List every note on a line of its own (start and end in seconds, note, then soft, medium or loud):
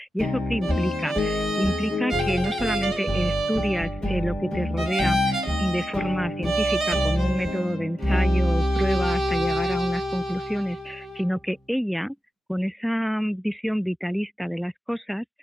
0.19 0.51 C2 medium
0.19 0.67 C3 medium
0.19 0.66 G3 medium
0.19 0.67 C4 medium
0.19 0.67 D#4 medium
0.19 0.68 G4 medium
0.62 0.73 D5 medium
0.67 0.99 D#2 medium
0.67 1.15 G3 soft
0.67 1.14 C4 soft
0.67 1.14 D#4 medium
0.67 1.15 G4 medium
0.71 1.06 C5 medium
1.06 1.20 D5 medium
1.15 1.47 G#1 medium
1.15 1.63 G#2 medium
1.15 1.63 D#3 medium
1.15 1.63 G#3 medium
1.15 1.63 C4 medium
1.15 1.63 D#4 medium
1.15 1.63 G#4 medium
1.15 1.90 D#5 medium
1.63 1.94 D#2 medium
1.63 1.89 G#3 soft
1.63 1.89 C4 soft
1.63 1.89 D#4 soft
1.63 1.88 G#4 medium
1.90 2.11 G#3 soft
1.90 2.11 C4 soft
1.90 2.12 D#4 soft
1.90 2.11 G#4 soft
2.10 2.42 F1 medium
2.10 2.58 F3 medium
2.10 2.58 C4 medium
2.10 2.59 F4 medium
2.10 2.59 G#4 medium
2.10 2.20 F5 medium
2.19 2.30 G5 medium
2.28 2.39 F5 medium
2.37 2.46 G5 medium
2.44 2.53 F5 medium
2.51 2.59 G5 medium
2.58 2.90 F#1 medium
2.58 3.07 F3 soft
2.58 3.07 C4 soft
2.58 3.07 F4 soft
2.58 3.08 G#4 soft
2.58 2.84 F5 medium
2.83 2.94 D5 medium
2.92 2.99 D#5 medium
2.97 3.81 D5 medium
3.07 3.38 G1 medium
3.07 3.55 G2 medium
3.07 3.55 D3 medium
3.07 3.55 G3 medium
3.07 3.55 B3 medium
3.07 3.56 D4 medium
3.07 3.56 G4 medium
3.55 3.78 B1 medium
3.55 4.02 G3 medium
3.55 4.01 B3 soft
3.55 4.02 D4 soft
3.55 4.03 G4 medium
3.81 4.01 G1 medium
4.02 4.35 G1 medium
4.02 4.51 G2 medium
4.02 4.51 D3 medium
4.02 4.50 G3 medium
4.02 4.50 B3 medium
4.02 4.50 D4 medium
4.02 4.52 G4 medium
4.51 4.83 D2 medium
4.51 4.77 G3 medium
4.51 4.77 B3 soft
4.51 4.76 D4 medium
4.51 4.76 G4 medium
4.77 5.00 G3 soft
4.77 5.00 B3 soft
4.77 5.00 D4 soft
4.77 5.00 G4 soft
4.77 4.87 D#5 medium
4.88 5.00 F5 medium
4.99 5.30 C2 medium
4.99 5.48 C3 medium
4.99 5.47 G3 medium
4.99 5.47 C4 medium
4.99 5.47 D#4 medium
4.99 5.48 G4 medium
4.99 5.33 G5 loud
5.34 5.45 F5 medium
5.45 5.78 D2 medium
5.45 5.94 G3 soft
5.45 5.94 C4 soft
5.45 5.95 D#4 medium
5.45 5.95 G4 medium
5.45 5.80 D#5 medium
5.94 6.26 G1 medium
5.94 6.42 G2 medium
5.94 6.42 D3 medium
5.94 6.43 G3 medium
5.94 6.43 B3 medium
5.94 6.43 D4 medium
5.94 6.45 G4 medium
6.43 6.75 B1 medium
6.43 6.92 G3 soft
6.43 6.93 B3 medium
6.43 6.93 D4 medium
6.43 6.94 G4 medium
6.43 6.82 D5 medium
6.81 6.94 D#5 medium
6.92 7.26 C2 medium
6.92 7.46 C3 medium
6.92 7.45 G3 medium
6.92 7.46 C4 medium
6.92 7.46 D#4 medium
6.92 7.47 G4 medium
6.92 7.19 D5 medium
7.19 7.71 C5 medium
7.44 7.82 G2 medium
7.44 8.03 G3 soft
7.44 8.07 C4 soft
7.44 8.10 D#4 medium
7.44 8.13 G4 soft
7.99 11.67 C2 medium
7.99 11.67 C3 medium
8.03 11.72 G3 medium
8.03 11.75 C4 medium
8.03 11.15 G4 medium
8.10 11.79 D#4 medium
8.10 11.82 G4 medium